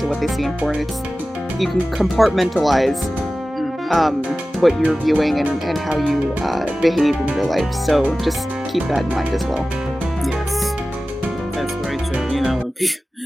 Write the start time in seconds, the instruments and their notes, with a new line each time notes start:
Already playing: upright bass C2, trombone A#3
0.12 upright piano F3 F4 F5, high bongo, high conga, maracas
0.28 upright bass A#1, upright piano G#3 G#4 C5, trombone C4, high bongo, low bongo, high conga, high timbale, low timbale, maracas
0.43 upright piano F3 F4 F5, trombone C#4, maracas
0.59 high bongo, high timbale, maracas
0.74 upright piano A#3 A#4 C5, high bongo, high conga, high timbale, maracas
0.89 trombone C4, high bongo, high conga, low timbale, maracas
1.04 upright bass F2, upright piano A#3 A#4 C5, high conga, high timbale, maracas
1.19 trombone C4, high bongo, high conga, maracas
1.34 upright piano F3 F4 F5, high bongo, high conga, high timbale
1.49 upright bass C2, trombone E4, high bongo, low bongo, high conga, high timbale, low timbale, maracas
1.64 upright piano E3 E4 E5, trombone F4, high bongo, high conga, maracas
1.80 upright piano E3 E4 E5, high bongo, high timbale, maracas
1.95 high bongo, high conga, high timbale, maracas
2.10 upright piano E3 E4 E5, trombone A#3, high bongo, high conga, low timbale, maracas
2.25 upright bass E2, upright piano G3 G4 A#4, high bongo, high conga, high timbale, maracas
2.40 trombone A#3, high bongo, high conga, high timbale, maracas
2.55 upright piano E3 E4 E5, high bongo, high conga, maracas
2.70 upright bass F2, upright piano G3 G4 A#4, trombone C4, high bongo, low bongo, high conga, high timbale, low timbale, maracas
2.86 upright piano F3 F4 F5, trombone C4, high conga, maracas
3.01 upright bass F2, upright piano F4 G4 G#4, high bongo, high conga, high timbale, maracas
3.17 upright bass F2, upright piano F4 G4 G#4, high bongo, high conga, high timbale, maracas
3.78 trombone F4
3.93 upright bass F2, trombone C4, upright piano F4 G4 G#4, high bongo, high conga, high timbale, maracas
4.24 baritone saxophone C3, upright piano F3 F4 F5, trombone C4, high bongo, high conga, high timbale, maracas
4.39 upright piano C4 C5, high bongo, high conga, high timbale, maracas
4.54 baritone saxophone F3, trombone A#3, high bongo, high conga, low timbale, maracas
4.69 upright bass G2, upright piano F3 F4 F5, high bongo, high conga, high timbale, maracas
4.85 baritone saxophone G3, trombone A#3, high bongo, high conga, low conga, high timbale, maracas
5.00 upright piano C4 C5, high bongo, high conga, low conga, maracas
5.15 upright bass F2, baritone saxophone F3, trombone C4, high bongo, low bongo, high conga, high timbale, low timbale, maracas
5.30 upright piano F3 F4 F5, high conga, maracas
5.45 baritone saxophone D#3, trombone D#4, high bongo, high conga, high timbale, maracas
5.60 upright piano G#3 G#4 C5, trombone D#4, high bongo, high conga, high timbale
5.75 baritone saxophone C3, high bongo, high conga, low timbale, maracas
5.91 upright bass C2, upright piano F3 F4 F5, high conga, high timbale, maracas
6.06 baritone saxophone C3, high bongo, high conga, maracas
6.21 upright piano G#3 G#4 C5, trombone D#4, high bongo, high conga, high timbale
6.36 upright bass G1, baritone saxophone C3, trombone F4, high bongo, low bongo, high conga, high timbale, low timbale, maracas
6.52 upright piano B3 B4 D5, high bongo, high conga, maracas
6.67 baritone saxophone D3, upright piano G3 G4 G5, trombone E4, high bongo, high conga, high timbale, maracas
6.82 upright piano B3 B4 D5, high bongo, high conga, high timbale
6.97 baritone saxophone F#3, trombone D4, high bongo, high conga, low timbale, maracas
7.13 upright bass D2, upright piano G3 G4 G5, high bongo, high conga, high timbale, maracas
7.28 baritone saxophone G3, trombone D4, high bongo, high conga, low conga, high timbale, maracas
7.43 upright piano B3 B4 D5, high bongo, high conga, low conga, maracas
7.58 upright bass C2, baritone saxophone F#3, trombone B3, high bongo, low bongo, high conga, high timbale, low timbale, maracas
7.73 upright piano G3 G4 G5, maracas
7.88 baritone saxophone E3, trombone C4, high bongo, high conga, high timbale, maracas
8.04 trombone A#3, upright piano C4 C5 E5, high bongo, high conga, high timbale, maracas
8.19 baritone saxophone C3, high bongo, high conga, low timbale, maracas
8.34 upright bass G2, upright piano G3 G4 G5, trombone C4, high conga, high timbale, maracas
8.50 baritone saxophone C3, high bongo, high conga, maracas
8.65 upright piano C4 C5 E5, high bongo, high conga, high timbale, maracas
8.80 upright bass C2, baritone saxophone C3, trombone E4, high bongo, low bongo, high conga, low timbale, maracas
8.95 upright piano A#3 A#4 C5, high bongo, high conga, low timbale, maracas
9.10 baritone saxophone C3, upright piano G3 G4 G5, trombone E4, high bongo, high conga, high timbale, maracas
9.26 upright piano A#3 A#4 C5, high bongo, high conga, high timbale, maracas
9.40 baritone saxophone E3, trombone C4, high bongo, high conga, low timbale, maracas
9.56 upright bass C2, upright piano G3 G4 G5, high bongo, high conga, high timbale, maracas
9.70 baritone saxophone G3, trombone C4, high bongo, high conga, low conga, high timbale, maracas
9.86 upright piano A#3 A#4 C5, high bongo, high conga, low conga
10.01 upright bass C#2, baritone saxophone E3, trombone E4, high bongo, low bongo, high conga, high timbale, low timbale, maracas
10.16 upright piano F3 F4 F5, high conga, maracas
10.31 baritone saxophone D#3, trombone G#4, high bongo, high timbale, maracas
10.46 upright piano G#3 G#4 C5, trombone G#4, high bongo, high conga, high timbale, maracas
10.62 baritone saxophone C#3, high bongo, high conga, low timbale, maracas
10.77 upright bass G#1, upright piano F3 F4 F5, high conga, high timbale, maracas
10.92 baritone saxophone C#3, high bongo, high conga, maracas
11.08 upright piano G#3 G#4 C5, high bongo, high conga, high timbale, maracas
11.23 upright bass G1, baritone saxophone C#3, trombone F4, high bongo, low bongo, high conga, high timbale, low timbale, maracas
11.38 upright piano B3 B4 D5, high bongo, high conga, maracas
11.53 baritone saxophone D3, upright piano F3 F4 F5, trombone F4, high bongo, high conga, high timbale, maracas
11.68 upright piano B3 B4 D5, high bongo, high conga, high timbale, maracas
11.83 baritone saxophone F3, trombone E4, high bongo, high conga, low timbale, maracas
11.98 upright bass D2, upright piano F3 F4 F5, high bongo, high conga, high timbale, maracas
12.14 baritone saxophone G3, trombone D4, high bongo, high conga, low conga, high timbale, maracas
12.29 upright piano B3 B4 D5, high bongo, high conga, maracas
12.35 trombone C4
12.44 upright bass C2, baritone saxophone F3, high bongo, low bongo, high conga, high timbale, low timbale, maracas
12.60 upright piano G3 G4, high conga